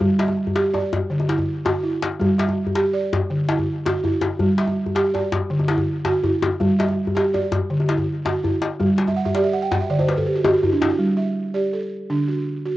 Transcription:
Already playing: balafon E4
0.00 balafon G3, djembe bass
0.19 balafon E5, djembe slap
0.28 djembe slap, djembe tone
0.37 djembe slap
0.47 djembe bass
0.55 balafon G4, djembe slap
0.65 djembe slap
0.73 balafon D5, djembe slap, djembe tone
0.84 djembe slap
0.93 djembe slap, djembe bass
1.10 balafon D3, djembe slap
1.20 djembe slap, djembe tone
1.28 balafon E4, djembe slap
1.38 djembe slap, djembe bass
1.57 djembe slap
1.65 balafon F#4, djembe slap, djembe tone
1.75 djembe slap
1.83 balafon E4, djembe slap
2.02 djembe slap
2.12 djembe slap
2.20 balafon G3, djembe bass
2.38 balafon E5, djembe slap
2.49 djembe tone
2.67 djembe bass
2.75 balafon G4, djembe slap
2.93 balafon D5
3.13 djembe slap, djembe bass
3.30 balafon D3
3.48 balafon E4, djembe slap
3.59 djembe bass
3.86 balafon F#4, djembe slap, djembe tone
4.04 balafon E4, djembe bass
4.21 djembe slap, djembe tone
4.39 balafon G3, djembe bass
4.58 balafon E5, djembe slap
4.67 djembe tone
4.86 djembe bass
4.95 balafon G4, djembe slap
5.14 balafon D5, djembe tone
5.32 djembe slap, djembe bass
5.50 balafon D3
5.59 djembe tone
5.68 balafon E4, djembe slap
5.78 djembe bass
6.05 balafon F#4, djembe slap, djembe tone
6.23 balafon E4, djembe bass
6.42 djembe slap, djembe tone
6.60 balafon G3, djembe bass
6.79 balafon E5, djembe slap
6.88 djembe tone
7.07 djembe bass
7.15 balafon G4, djembe slap
7.34 balafon D5, djembe tone
7.52 djembe slap, djembe bass
7.70 balafon D3
7.80 djembe tone
7.88 balafon E4, djembe slap
7.98 djembe bass
8.25 balafon F#4, djembe slap, djembe tone
8.43 balafon E4, djembe bass
8.62 djembe slap
8.80 balafon G3, djembe bass
8.98 djembe slap
9.07 balafon E5, djembe slap, djembe tone
9.16 balafon F#5
9.25 balafon E5, djembe bass
9.35 balafon G4 D5, djembe slap
9.44 balafon E5
9.53 balafon F#5
9.62 balafon G5
9.71 balafon F#5, djembe slap, djembe bass
9.80 balafon E5, djembe slap
9.90 balafon D3 D5
9.99 balafon C5, djembe tone
10.08 balafon B4, djembe slap
10.17 balafon A4, djembe bass
10.26 balafon G4
10.36 balafon F#4, djembe slap
10.45 balafon F#4 G4, djembe slap, djembe tone
10.54 balafon F#4
10.62 balafon E4, djembe bass
10.72 balafon D4, djembe slap
10.81 balafon E4, djembe slap, djembe tone
10.89 balafon F#4, djembe slap
10.99 balafon G3
11.17 balafon E5
11.54 balafon G4 D5
11.73 balafon A4
12.10 balafon D3 D4
12.28 balafon F#4
12.65 balafon F#4

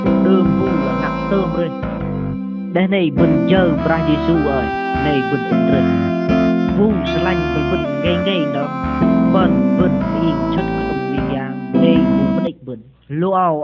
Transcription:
Already playing: fm electric piano G3 C4 E4 B4
0.04 slap bass A1, fm electric piano G3 C4 E4 B4, tenor saxophone C4
0.45 slap bass G1
0.66 slap bass A1
1.83 slap bass A1
2.00 slap bass G1
3.16 slap bass D2, fm electric piano F3 A3 C4 E4, tenor saxophone D4
3.56 slap bass C2
3.77 slap bass D2, tenor saxophone E4
4.34 tenor saxophone G4
4.73 muted slap bass stroke
4.94 slap bass D2
5.51 fm electric piano F3 A3 C4 E5, tenor saxophone F4
5.72 slap bass F2
5.90 slap bass G2
6.28 slap bass D2, fm electric piano F3 A3 C4 E5, tenor saxophone F4
6.68 slap bass C2
6.89 slap bass D2
7.07 tenor saxophone F4
7.85 tenor saxophone D4
8.06 slap bass F2
8.62 tenor saxophone C4
8.83 slap bass D2
9.01 slap bass C2, fm electric piano F3 A3 C4 E4
9.39 slap bass A1, fm electric piano G3 B3 C4 E4, tenor saxophone D4
9.79 slap bass G1
10.00 slap bass A1, tenor saxophone E4
10.57 tenor saxophone G4
10.96 muted slap bass stroke
11.17 slap bass A1
11.73 fm electric piano G3 B3 C4 E4, tenor saxophone E4
11.95 slap bass C2
12.13 slap bass D2

